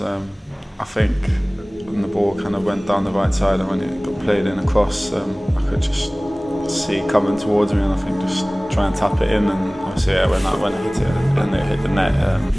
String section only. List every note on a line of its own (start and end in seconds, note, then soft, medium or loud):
1.00 5.44 F#3 medium
1.00 3.22 A3 medium
1.00 3.22 E4 medium
1.00 3.22 G#4 medium
3.24 5.46 C4 medium
3.24 9.93 D#4 medium
3.24 5.46 G#4 medium
5.48 7.70 E3 medium
5.48 9.93 C#4 medium
5.48 7.70 G#4 medium
7.73 9.95 F#3 medium
7.73 9.95 A4 medium
9.97 12.51 F#3 medium
9.97 12.19 A3 medium
9.97 12.19 E4 medium
9.97 12.19 G#4 medium
12.21 12.51 C4 medium
12.21 12.51 D#4 medium
12.21 12.51 G#4 medium